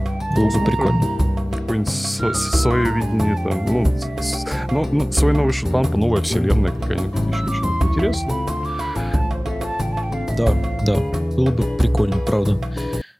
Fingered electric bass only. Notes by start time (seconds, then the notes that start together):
Already playing: G2
0.36 C2
0.54 C2
1.02 G2
1.21 G2
1.86 G2
2.35 G2
2.53 G2
2.85 A2
3.01 G2
3.19 F2
3.67 C2
3.86 C2
4.51 C2
4.99 C2
5.17 C2
5.65 F2
5.83 E2
6.31 A#2
6.50 B1
7.16 A1
7.63 E2
7.82 E2
8.29 C#2
8.48 D2
8.96 A1
9.14 A1
9.80 A1
10.28 A1
10.47 A1
10.94 D2
11.13 E2
11.60 B1
11.79 B1
12.45 B1
12.93 B1